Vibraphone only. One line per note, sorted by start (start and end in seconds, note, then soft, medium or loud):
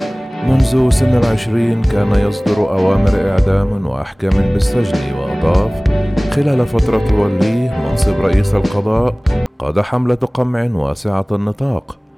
0.00 0.44 F#5 medium
0.47 0.89 E5 medium
0.91 1.19 D5 medium
1.84 2.30 A4 loud
2.32 2.44 C5 medium
2.45 2.91 E5 medium
2.93 3.35 D5 medium
3.39 3.68 B4 medium
4.31 4.77 B4 loud
4.79 4.92 D5 medium
4.92 5.38 F#5 medium
5.42 5.84 E5 medium
5.86 6.14 D5 medium
6.79 7.24 A4 loud
7.27 7.39 C5 medium
7.41 7.87 E5 medium
7.88 8.30 D5 medium
8.33 8.79 B4 medium
9.27 9.46 B4 medium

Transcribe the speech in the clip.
منذ سن العشرين كان يصدر أوامر إعدام وأحكام بالسجن وأضاف خلال فترة توليه منصب رئيس القضاء قاد حملة قمع واسعة النطاق.